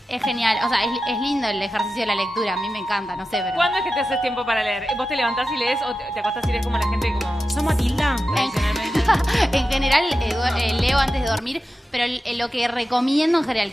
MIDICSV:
0, 0, Header, 1, 4, 480
1, 0, Start_track
1, 0, Tempo, 387097
1, 299, Time_signature, 4, 2, 24, 8
1, 14120, End_track
2, 0, Start_track
2, 0, Title_t, "Synth bell"
2, 0, Program_c, 0, 98
2, 290, Note_on_c, 0, 80, 104
2, 633, Note_off_c, 0, 80, 0
2, 671, Note_on_c, 0, 82, 78
2, 770, Note_off_c, 0, 82, 0
2, 780, Note_on_c, 0, 84, 81
2, 988, Note_off_c, 0, 84, 0
2, 1025, Note_on_c, 0, 82, 85
2, 1231, Note_off_c, 0, 82, 0
2, 1268, Note_on_c, 0, 80, 79
2, 2174, Note_off_c, 0, 80, 0
2, 2219, Note_on_c, 0, 82, 110
2, 2557, Note_off_c, 0, 82, 0
2, 2585, Note_on_c, 0, 84, 72
2, 2687, Note_off_c, 0, 84, 0
2, 2700, Note_on_c, 0, 85, 82
2, 2908, Note_off_c, 0, 85, 0
2, 2937, Note_on_c, 0, 84, 82
2, 3146, Note_off_c, 0, 84, 0
2, 3178, Note_on_c, 0, 82, 85
2, 4089, Note_off_c, 0, 82, 0
2, 4139, Note_on_c, 0, 78, 92
2, 4478, Note_off_c, 0, 78, 0
2, 4505, Note_on_c, 0, 80, 68
2, 4607, Note_off_c, 0, 80, 0
2, 4626, Note_on_c, 0, 82, 85
2, 4832, Note_off_c, 0, 82, 0
2, 4859, Note_on_c, 0, 80, 87
2, 5068, Note_off_c, 0, 80, 0
2, 5104, Note_on_c, 0, 78, 84
2, 6012, Note_off_c, 0, 78, 0
2, 6058, Note_on_c, 0, 80, 99
2, 6397, Note_off_c, 0, 80, 0
2, 6421, Note_on_c, 0, 82, 65
2, 6525, Note_off_c, 0, 82, 0
2, 6544, Note_on_c, 0, 84, 78
2, 6750, Note_off_c, 0, 84, 0
2, 6781, Note_on_c, 0, 82, 83
2, 6989, Note_off_c, 0, 82, 0
2, 7028, Note_on_c, 0, 80, 81
2, 7701, Note_off_c, 0, 80, 0
2, 7736, Note_on_c, 0, 80, 82
2, 7946, Note_off_c, 0, 80, 0
2, 7971, Note_on_c, 0, 80, 105
2, 8313, Note_off_c, 0, 80, 0
2, 8351, Note_on_c, 0, 82, 83
2, 8450, Note_off_c, 0, 82, 0
2, 8459, Note_on_c, 0, 84, 87
2, 8668, Note_off_c, 0, 84, 0
2, 8704, Note_on_c, 0, 82, 87
2, 8911, Note_off_c, 0, 82, 0
2, 8948, Note_on_c, 0, 80, 85
2, 9854, Note_off_c, 0, 80, 0
2, 9898, Note_on_c, 0, 82, 112
2, 10237, Note_off_c, 0, 82, 0
2, 10265, Note_on_c, 0, 84, 79
2, 10367, Note_off_c, 0, 84, 0
2, 10379, Note_on_c, 0, 85, 89
2, 10588, Note_off_c, 0, 85, 0
2, 10618, Note_on_c, 0, 84, 84
2, 10827, Note_off_c, 0, 84, 0
2, 10859, Note_on_c, 0, 82, 92
2, 11769, Note_off_c, 0, 82, 0
2, 11820, Note_on_c, 0, 78, 98
2, 12158, Note_off_c, 0, 78, 0
2, 12186, Note_on_c, 0, 80, 72
2, 12287, Note_off_c, 0, 80, 0
2, 12305, Note_on_c, 0, 82, 86
2, 12511, Note_off_c, 0, 82, 0
2, 12540, Note_on_c, 0, 80, 90
2, 12748, Note_off_c, 0, 80, 0
2, 12784, Note_on_c, 0, 78, 86
2, 13692, Note_off_c, 0, 78, 0
2, 13738, Note_on_c, 0, 80, 104
2, 14077, Note_off_c, 0, 80, 0
2, 14120, End_track
3, 0, Start_track
3, 0, Title_t, "808-style bass"
3, 0, Program_c, 1, 38
3, 7979, Note_on_c, 1, 37, 110
3, 8670, Note_off_c, 1, 37, 0
3, 8699, Note_on_c, 1, 37, 107
3, 9506, Note_off_c, 1, 37, 0
3, 9540, Note_on_c, 1, 37, 107
3, 9780, Note_on_c, 1, 44, 101
3, 9798, Note_off_c, 1, 37, 0
3, 9893, Note_off_c, 1, 44, 0
3, 9900, Note_on_c, 1, 34, 103
3, 10260, Note_on_c, 1, 46, 101
3, 10278, Note_off_c, 1, 34, 0
3, 10374, Note_off_c, 1, 46, 0
3, 10620, Note_on_c, 1, 34, 106
3, 10850, Note_off_c, 1, 34, 0
3, 11099, Note_on_c, 1, 34, 105
3, 11330, Note_off_c, 1, 34, 0
3, 11340, Note_on_c, 1, 34, 108
3, 11570, Note_off_c, 1, 34, 0
3, 11580, Note_on_c, 1, 34, 109
3, 11810, Note_off_c, 1, 34, 0
3, 11819, Note_on_c, 1, 27, 109
3, 12280, Note_off_c, 1, 27, 0
3, 12540, Note_on_c, 1, 39, 107
3, 13346, Note_off_c, 1, 39, 0
3, 13379, Note_on_c, 1, 27, 99
3, 13725, Note_off_c, 1, 27, 0
3, 13740, Note_on_c, 1, 32, 110
3, 13980, Note_on_c, 1, 44, 105
3, 13998, Note_off_c, 1, 32, 0
3, 14120, Note_off_c, 1, 44, 0
3, 14120, End_track
4, 0, Start_track
4, 0, Title_t, "Drums"
4, 7979, Note_on_c, 9, 36, 119
4, 7979, Note_on_c, 9, 42, 72
4, 8103, Note_off_c, 9, 36, 0
4, 8103, Note_off_c, 9, 42, 0
4, 8217, Note_on_c, 9, 42, 78
4, 8341, Note_off_c, 9, 42, 0
4, 8458, Note_on_c, 9, 42, 81
4, 8582, Note_off_c, 9, 42, 0
4, 8700, Note_on_c, 9, 36, 90
4, 8702, Note_on_c, 9, 42, 90
4, 8824, Note_off_c, 9, 36, 0
4, 8826, Note_off_c, 9, 42, 0
4, 8940, Note_on_c, 9, 38, 121
4, 8943, Note_on_c, 9, 42, 77
4, 8945, Note_on_c, 9, 26, 99
4, 9064, Note_off_c, 9, 38, 0
4, 9067, Note_off_c, 9, 42, 0
4, 9069, Note_off_c, 9, 26, 0
4, 9180, Note_on_c, 9, 42, 53
4, 9300, Note_off_c, 9, 42, 0
4, 9300, Note_on_c, 9, 42, 94
4, 9418, Note_off_c, 9, 42, 0
4, 9418, Note_on_c, 9, 42, 79
4, 9540, Note_on_c, 9, 36, 93
4, 9542, Note_off_c, 9, 42, 0
4, 9659, Note_on_c, 9, 42, 62
4, 9660, Note_off_c, 9, 36, 0
4, 9660, Note_on_c, 9, 36, 107
4, 9780, Note_off_c, 9, 42, 0
4, 9780, Note_on_c, 9, 42, 63
4, 9784, Note_off_c, 9, 36, 0
4, 9899, Note_off_c, 9, 42, 0
4, 9899, Note_on_c, 9, 42, 73
4, 9900, Note_on_c, 9, 36, 118
4, 10023, Note_off_c, 9, 42, 0
4, 10024, Note_off_c, 9, 36, 0
4, 10139, Note_on_c, 9, 42, 77
4, 10263, Note_off_c, 9, 42, 0
4, 10379, Note_on_c, 9, 42, 82
4, 10503, Note_off_c, 9, 42, 0
4, 10620, Note_on_c, 9, 36, 87
4, 10622, Note_on_c, 9, 42, 89
4, 10744, Note_off_c, 9, 36, 0
4, 10746, Note_off_c, 9, 42, 0
4, 10860, Note_on_c, 9, 38, 118
4, 10860, Note_on_c, 9, 42, 66
4, 10865, Note_on_c, 9, 26, 98
4, 10980, Note_off_c, 9, 42, 0
4, 10980, Note_on_c, 9, 42, 67
4, 10984, Note_off_c, 9, 38, 0
4, 10989, Note_off_c, 9, 26, 0
4, 11099, Note_on_c, 9, 36, 97
4, 11100, Note_off_c, 9, 42, 0
4, 11100, Note_on_c, 9, 42, 90
4, 11220, Note_off_c, 9, 42, 0
4, 11220, Note_on_c, 9, 42, 55
4, 11223, Note_off_c, 9, 36, 0
4, 11340, Note_off_c, 9, 42, 0
4, 11340, Note_on_c, 9, 36, 101
4, 11340, Note_on_c, 9, 42, 68
4, 11399, Note_off_c, 9, 42, 0
4, 11399, Note_on_c, 9, 42, 69
4, 11459, Note_off_c, 9, 42, 0
4, 11459, Note_on_c, 9, 42, 69
4, 11464, Note_off_c, 9, 36, 0
4, 11519, Note_off_c, 9, 42, 0
4, 11519, Note_on_c, 9, 42, 68
4, 11576, Note_off_c, 9, 42, 0
4, 11576, Note_on_c, 9, 42, 73
4, 11579, Note_on_c, 9, 36, 105
4, 11700, Note_off_c, 9, 42, 0
4, 11703, Note_off_c, 9, 36, 0
4, 11819, Note_on_c, 9, 36, 117
4, 11819, Note_on_c, 9, 42, 72
4, 11943, Note_off_c, 9, 36, 0
4, 11943, Note_off_c, 9, 42, 0
4, 12058, Note_on_c, 9, 42, 77
4, 12182, Note_off_c, 9, 42, 0
4, 12298, Note_on_c, 9, 42, 82
4, 12422, Note_off_c, 9, 42, 0
4, 12539, Note_on_c, 9, 36, 90
4, 12542, Note_on_c, 9, 42, 92
4, 12663, Note_off_c, 9, 36, 0
4, 12666, Note_off_c, 9, 42, 0
4, 12779, Note_on_c, 9, 38, 120
4, 12783, Note_on_c, 9, 42, 76
4, 12784, Note_on_c, 9, 26, 96
4, 12903, Note_off_c, 9, 38, 0
4, 12907, Note_off_c, 9, 42, 0
4, 12908, Note_off_c, 9, 26, 0
4, 13019, Note_on_c, 9, 42, 55
4, 13139, Note_off_c, 9, 42, 0
4, 13139, Note_on_c, 9, 42, 93
4, 13257, Note_off_c, 9, 42, 0
4, 13257, Note_on_c, 9, 42, 80
4, 13379, Note_on_c, 9, 36, 92
4, 13381, Note_off_c, 9, 42, 0
4, 13499, Note_off_c, 9, 36, 0
4, 13499, Note_on_c, 9, 36, 107
4, 13499, Note_on_c, 9, 42, 65
4, 13619, Note_off_c, 9, 42, 0
4, 13619, Note_on_c, 9, 42, 60
4, 13623, Note_off_c, 9, 36, 0
4, 13738, Note_off_c, 9, 42, 0
4, 13738, Note_on_c, 9, 42, 72
4, 13739, Note_on_c, 9, 36, 118
4, 13862, Note_off_c, 9, 42, 0
4, 13863, Note_off_c, 9, 36, 0
4, 13978, Note_on_c, 9, 46, 82
4, 13979, Note_on_c, 9, 42, 46
4, 14102, Note_off_c, 9, 46, 0
4, 14103, Note_off_c, 9, 42, 0
4, 14120, End_track
0, 0, End_of_file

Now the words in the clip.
Es, genial, o sea, es, es lindo el ejercicio de la lectura, a mí me encanta, no sé, pero... ¿Cuándo es que te haces tiempo para leer? ¿Vos te levantás y lees o te, te acostás y lees como la gente como ¿Sos Matilda? tradicionalmente? en general eh, eh, leo antes de dormir, pero eh, lo que recomiendo en general,